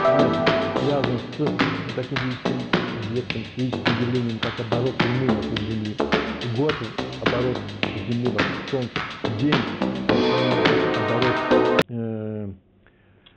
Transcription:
Already playing: E3 B3 G4 A4
0.05 E5, closed hi-hat
0.19 G1 E3 A3 B3, closed hi-hat
0.33 closed hi-hat
0.47 G1, kick, snare, clap
0.62 closed hi-hat
0.76 C2, open hi-hat
0.90 closed hi-hat
1.04 B1, kick, closed hi-hat
1.18 closed hi-hat
1.33 closed hi-hat
1.46 B1, closed hi-hat
1.60 A1, kick, snare, clap
1.75 closed hi-hat
1.89 closed hi-hat
2.03 closed hi-hat
2.17 kick, clap, closed hi-hat
2.31 closed hi-hat
2.45 B1, closed hi-hat
2.60 closed hi-hat
2.74 B1, kick, snare, clap
2.88 closed hi-hat
3.02 G1, closed hi-hat
3.16 closed hi-hat
3.30 kick, closed hi-hat
3.45 closed hi-hat
3.59 closed hi-hat
3.73 G1, closed hi-hat
3.87 G1, kick, snare, clap
4.01 closed hi-hat
4.15 closed hi-hat
4.29 closed hi-hat
4.43 kick, clap, closed hi-hat
4.57 closed hi-hat
4.72 E1, closed hi-hat
4.86 closed hi-hat
5.00 G1, kick, snare, clap
5.14 closed hi-hat
5.29 D2, closed hi-hat
5.42 closed hi-hat
5.56 kick, closed hi-hat
5.71 closed hi-hat
5.85 closed hi-hat
5.99 D2, closed hi-hat
6.13 D2, kick, snare, clap
6.27 closed hi-hat
6.41 closed hi-hat
6.55 closed hi-hat
6.69 kick, clap, closed hi-hat
6.84 closed hi-hat
6.98 C2, closed hi-hat
7.13 closed hi-hat
7.26 D2, kick, snare, clap
7.41 closed hi-hat
7.55 G#1, closed hi-hat
7.69 closed hi-hat
7.83 G1, kick, closed hi-hat
7.97 closed hi-hat
8.12 closed hi-hat
8.25 G1, closed hi-hat
8.39 E1, kick, snare, clap
8.54 closed hi-hat
8.68 closed hi-hat
8.82 closed hi-hat
8.96 kick, clap, closed hi-hat
9.10 closed hi-hat
9.24 G1, closed hi-hat
9.39 closed hi-hat
9.53 G1, kick, snare, clap
9.67 closed hi-hat
9.81 C2, closed hi-hat
9.95 closed hi-hat
10.09 B1 C3 A3 B3 D#4 F#4 A4 C5, kick, crash
10.23 closed hi-hat
10.38 closed hi-hat
10.51 B1, closed hi-hat
10.66 A1, kick, snare, clap
10.80 closed hi-hat
10.94 closed hi-hat
11.08 closed hi-hat
11.22 kick, clap, closed hi-hat
11.37 closed hi-hat
11.51 B1 B3 D#4 F#4 A4 C5, closed hi-hat
11.65 closed hi-hat

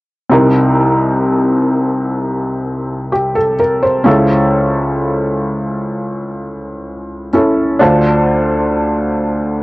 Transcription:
0.29 C2 C3 C4 D#4 A#4
3.12 G4
3.35 A4
3.60 A#4
3.83 C5
4.04 C#2 C#3 C#4 E4 A4
7.33 C#4 E4 A4
7.79 D2 D3 D4 F4 C5

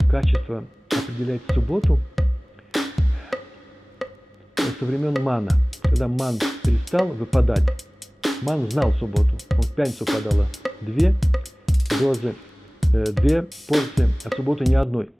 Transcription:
0.00 kick
0.23 kick
0.35 cross-stick
0.92 snare, clap
1.49 kick, cross-stick
1.84 kick
2.18 kick, cross-stick
2.75 snare, clap
2.98 kick
3.33 cross-stick
4.01 cross-stick
4.58 snare, clap
5.16 cross-stick
5.50 kick, closed hi-hat
5.73 closed hi-hat
5.84 kick, cross-stick
5.96 closed hi-hat
6.19 open hi-hat
6.41 snare, clap, closed hi-hat
6.65 kick, closed hi-hat
6.87 closed hi-hat
6.99 cross-stick
7.33 kick, closed hi-hat
7.56 kick, closed hi-hat
7.68 cross-stick
7.79 closed hi-hat
8.02 closed hi-hat
8.25 snare, clap, closed hi-hat
8.48 closed hi-hat
8.71 closed hi-hat
8.82 kick, cross-stick
9.16 kick, closed hi-hat
9.39 closed hi-hat
9.51 kick, cross-stick
9.62 closed hi-hat
9.85 open hi-hat
10.08 snare, clap, closed hi-hat
10.31 kick, closed hi-hat
10.54 closed hi-hat
10.65 cross-stick
11.00 kick, closed hi-hat
11.23 kick, closed hi-hat
11.34 cross-stick
11.46 closed hi-hat
11.68 kick, closed hi-hat, open hi-hat
11.74 closed hi-hat
11.80 closed hi-hat
11.86 closed hi-hat
11.91 snare, clap, closed hi-hat
12.14 closed hi-hat
12.83 kick, closed hi-hat
13.06 closed hi-hat
13.17 kick, cross-stick
13.29 closed hi-hat
13.52 open hi-hat
13.74 snare, clap, closed hi-hat
13.97 kick, closed hi-hat
14.20 closed hi-hat
14.32 cross-stick
14.66 kick, closed hi-hat

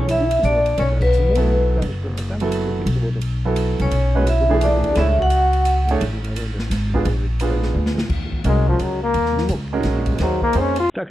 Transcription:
Already playing: B1 D3 E3 A3 G#4 C#5
0.08 E4 E5, hi-hat pedal, ride
0.31 ride
0.43 A#1 D4 D5, hi-hat pedal
0.66 ride
0.78 B1 C#4 C#5, ride
1.01 B3 B4, kick, crash
1.13 hi-hat pedal
1.35 F#3 B3 E4 A4, ride
1.82 F#1, ride
2.17 hi-hat pedal, ride
2.40 F#3 B3 E4 A4, ride
2.52 hi-hat pedal, ride
2.86 B1, ride
3.21 ride
3.45 F#3 B3 E4 A4
3.56 hi-hat pedal, ride
3.79 C2 C#4 C#5, ride
3.91 B1, ride
4.15 G#3 C#4 F#4 B4
4.27 E4 E5, hi-hat pedal, ride
4.50 E3 A3 D4 G#4
4.61 D4 D5, hi-hat pedal, ride
4.84 kick, ride
4.95 C#2 A3 D4 E4 G#4 C#5 E5, snare, ride
5.18 F#4 F#5, kick
5.30 hi-hat pedal, ride
5.53 ride
5.65 hi-hat pedal, ride
5.88 A3 D4 G#4 C#5, ride
6.01 A1, ride
6.24 ride
6.36 hi-hat pedal, ride
6.59 snare
6.70 G#1, snare, hi-hat pedal, ride
6.93 B3 D4 F4 G#4, kick
7.05 A#1, ride
7.40 B3 D4 F4 G#4, hi-hat pedal, ride
7.63 snare
7.75 D2
7.86 snare
7.98 snare
8.09 D#2, kick, crash
8.32 kick
8.44 C2 G#3 C#4 F#4 A#4, hi-hat pedal, ride
8.67 F3, kick
8.79 C#2 F#3, hi-hat pedal, ride
9.03 A#3
9.14 D#2, ride
9.26 snare
9.38 snare
9.49 C#2, hi-hat pedal, ride
9.73 G#3 C#4 F#4 A#4
9.83 A#1, snare, ride
10.06 kick, ride
10.18 D#2 A#3 D#4 G#4 C5, snare, ride
10.22 F#3
10.42 A#3, kick
10.53 F2 A#3 D#4 G#4 C5, hi-hat pedal, ride
10.59 C#4
10.76 F4, ride

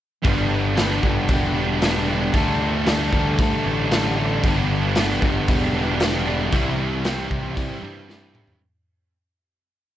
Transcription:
0.24 G1 G2 D3 G3 B3 D4 G4, kick, open hi-hat
0.49 G3 B3 D4
0.76 G2 D3 G3 B3 D4 G4, snare, open hi-hat
1.02 G1 G3 B3 D4 G4, kick
1.28 E1 G3 B3 D4, kick, open hi-hat
1.33 G4
1.53 G3 B3 D4
1.82 G2 D3 G3 B3 D4, snare, open hi-hat
1.86 G4
2.07 B3 D4 G4
2.11 G3
2.33 D2 D3 G3 A3 D4 A4, kick, open hi-hat
2.58 G3 A3 D4
2.85 D3 G3 A3 D4, snare, open hi-hat
2.90 A4
3.13 D2 D4 A4, kick
3.17 G3
3.38 D2 D3 G3 D4 A4, kick, open hi-hat
3.64 A1 G3 A3 D4
3.90 D3 G3 A3 D4 A4, snare, open hi-hat
4.17 G3 A3 D4 A4
4.44 G1 G2 D3 G3 B3 D4 G4, kick, open hi-hat
4.70 G3 B3 D4
4.95 G2 D3 G3 B3 D4 G4, snare, open hi-hat
5.22 G1 G3 B3 D4 G4, kick
5.48 E1 G3 B3 D4 G4, kick, open hi-hat
5.75 G3 B3 D4
6.00 G2 D3 G3 B3 D4 G4, snare, open hi-hat
6.25 G3 B3 D4 G4
6.52 C2 C3 E3 G3 C4 E4 G4, kick, open hi-hat
6.78 G3 C4 E4
7.04 C3 E3 G3 C4 E4 G4, snare, open hi-hat
7.29 C2 G3 E4 G4, kick
7.54 C2 E3 G3 E4 G4, kick, open hi-hat
7.83 G2 G3 C4 E4
8.07 C3 E3 G3 C4 E4 G4, snare
8.33 G3 C4 E4 G4, mid tom
8.47 floor tom

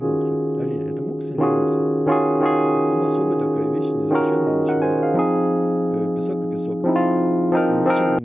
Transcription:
Already playing: D#3 C#4 F4 F#4 G#4
1.38 D#3 C#4 F4 F#4
1.43 G#4
2.07 D#3 C#4 F4 F#4
2.12 G#4
2.40 D#3 C#4 F4 F#4
2.45 G#4
4.10 D#3 C#4 F4 F#4
4.15 A#4
4.47 F#4 D#5
4.69 A#4 F#5
4.82 C5 G#5
5.03 G#4 F5
5.14 F3 C4 D#4
5.19 G#4
6.84 F3 C4 D#4
6.89 E4
6.96 F4
7.52 F3 C4 D#4
7.57 A#4
7.85 F3 C4 D#4
7.90 A#4

